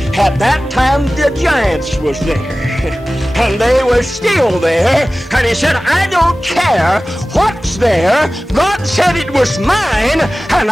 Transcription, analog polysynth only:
0, 0, Header, 1, 2, 480
1, 0, Start_track
1, 0, Key_signature, -1, "major"
1, 0, Tempo, 571429
1, 1380, Time_signature, 4, 2, 24, 8
1, 8933, End_track
2, 0, Start_track
2, 0, Title_t, "Analog polysynth"
2, 0, Program_c, 0, 90
2, 0, Note_on_c, 0, 74, 98
2, 418, Note_on_c, 0, 72, 101
2, 434, Note_off_c, 0, 74, 0
2, 780, Note_on_c, 0, 70, 92
2, 790, Note_off_c, 0, 72, 0
2, 1129, Note_off_c, 0, 70, 0
2, 1139, Note_on_c, 0, 70, 92
2, 1259, Note_on_c, 0, 72, 96
2, 1263, Note_off_c, 0, 70, 0
2, 1739, Note_on_c, 0, 75, 103
2, 1754, Note_off_c, 0, 72, 0
2, 1860, Note_on_c, 0, 74, 106
2, 1863, Note_off_c, 0, 75, 0
2, 2101, Note_on_c, 0, 76, 116
2, 2107, Note_off_c, 0, 74, 0
2, 3027, Note_off_c, 0, 76, 0
2, 3302, Note_on_c, 0, 69, 98
2, 3543, Note_on_c, 0, 72, 100
2, 3548, Note_off_c, 0, 69, 0
2, 3771, Note_off_c, 0, 72, 0
2, 3781, Note_on_c, 0, 72, 101
2, 3889, Note_off_c, 0, 72, 0
2, 4020, Note_on_c, 0, 74, 123
2, 5186, Note_off_c, 0, 74, 0
2, 5217, Note_on_c, 0, 72, 104
2, 5448, Note_off_c, 0, 72, 0
2, 5459, Note_on_c, 0, 72, 102
2, 6866, Note_off_c, 0, 72, 0
2, 7141, Note_on_c, 0, 69, 99
2, 7364, Note_off_c, 0, 69, 0
2, 7383, Note_on_c, 0, 72, 108
2, 7828, Note_off_c, 0, 72, 0
2, 7861, Note_on_c, 0, 74, 127
2, 8933, Note_off_c, 0, 74, 0
2, 8933, End_track
0, 0, End_of_file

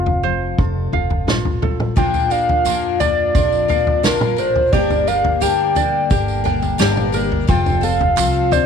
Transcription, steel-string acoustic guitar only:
0, 0, Header, 1, 2, 480
1, 0, Start_track
1, 0, Key_signature, -2, "major"
1, 0, Tempo, 690449
1, 1367, Time_signature, 4, 2, 24, 8
1, 6018, End_track
2, 0, Start_track
2, 0, Title_t, "Steel-string acoustic guitar"
2, 0, Program_c, 0, 25
2, 0, Note_on_c, 0, 41, 61
2, 0, Note_on_c, 0, 53, 52
2, 0, Note_on_c, 0, 60, 49
2, 0, Note_on_c, 0, 65, 55
2, 155, Note_off_c, 0, 53, 0
2, 163, Note_on_c, 0, 53, 55
2, 408, Note_on_c, 0, 69, 57
2, 637, Note_off_c, 0, 65, 0
2, 645, Note_on_c, 0, 65, 44
2, 881, Note_off_c, 0, 41, 0
2, 883, Note_on_c, 0, 43, 50
2, 1124, Note_off_c, 0, 43, 0
2, 1127, Note_on_c, 0, 45, 51
2, 1338, Note_off_c, 0, 65, 0
2, 1340, Note_off_c, 0, 60, 0
2, 1340, Note_off_c, 0, 69, 0
2, 1360, Note_off_c, 0, 53, 0
2, 1362, Note_on_c, 0, 46, 64
2, 1367, Note_off_c, 0, 45, 0
2, 1368, Note_on_c, 0, 53, 51
2, 1374, Note_on_c, 0, 62, 53
2, 1378, Note_on_c, 0, 65, 60
2, 1607, Note_off_c, 0, 62, 0
2, 1610, Note_on_c, 0, 62, 50
2, 1837, Note_off_c, 0, 53, 0
2, 1846, Note_on_c, 0, 53, 55
2, 2083, Note_off_c, 0, 65, 0
2, 2091, Note_on_c, 0, 65, 57
2, 2325, Note_off_c, 0, 46, 0
2, 2330, Note_on_c, 0, 41, 59
2, 2809, Note_on_c, 0, 46, 54
2, 3048, Note_off_c, 0, 46, 0
2, 3049, Note_off_c, 0, 41, 0
2, 3054, Note_on_c, 0, 45, 53
2, 3260, Note_off_c, 0, 62, 0
2, 3260, Note_off_c, 0, 65, 0
2, 3286, Note_off_c, 0, 53, 0
2, 3290, Note_off_c, 0, 45, 0
2, 3296, Note_on_c, 0, 43, 64
2, 3301, Note_on_c, 0, 55, 54
2, 3307, Note_on_c, 0, 58, 52
2, 3312, Note_on_c, 0, 62, 52
2, 3315, Note_on_c, 0, 67, 64
2, 3529, Note_off_c, 0, 58, 0
2, 3537, Note_on_c, 0, 58, 53
2, 3766, Note_off_c, 0, 55, 0
2, 3775, Note_on_c, 0, 55, 61
2, 4007, Note_off_c, 0, 62, 0
2, 4016, Note_on_c, 0, 62, 55
2, 4246, Note_on_c, 0, 50, 57
2, 4718, Note_off_c, 0, 55, 0
2, 4726, Note_on_c, 0, 55, 60
2, 4959, Note_off_c, 0, 58, 0
2, 4967, Note_on_c, 0, 58, 54
2, 5176, Note_off_c, 0, 50, 0
2, 5177, Note_off_c, 0, 55, 0
2, 5181, Note_off_c, 0, 43, 0
2, 5190, Note_off_c, 0, 67, 0
2, 5203, Note_on_c, 0, 41, 68
2, 5206, Note_off_c, 0, 58, 0
2, 5210, Note_off_c, 0, 62, 0
2, 5210, Note_on_c, 0, 53, 58
2, 5213, Note_on_c, 0, 60, 57
2, 5219, Note_on_c, 0, 65, 63
2, 5444, Note_off_c, 0, 60, 0
2, 5452, Note_on_c, 0, 60, 51
2, 5682, Note_off_c, 0, 53, 0
2, 5690, Note_on_c, 0, 53, 63
2, 5922, Note_off_c, 0, 65, 0
2, 5925, Note_on_c, 0, 62, 65
2, 6018, Note_off_c, 0, 41, 0
2, 6018, Note_off_c, 0, 53, 0
2, 6018, Note_off_c, 0, 60, 0
2, 6018, Note_off_c, 0, 62, 0
2, 6018, End_track
0, 0, End_of_file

